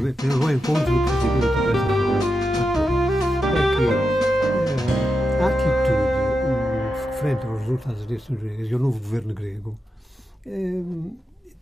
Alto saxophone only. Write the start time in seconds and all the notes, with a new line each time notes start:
0.74 D#4
0.86 F4
1.09 G4
1.42 A#4
1.56 A#4
1.74 G4
1.88 G4
2.22 F4
2.76 D#4
2.88 F4
3.08 G4
3.22 F4
3.42 G4
3.56 G4
3.79 A#4
3.91 C5
4.88 C5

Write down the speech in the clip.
é o encontro do que disse aqui o Dr. Proença de Carvalho há pouco. É que uh, a atitude no, frente aos resultados das eleições gregas e ao novo governo grego uh,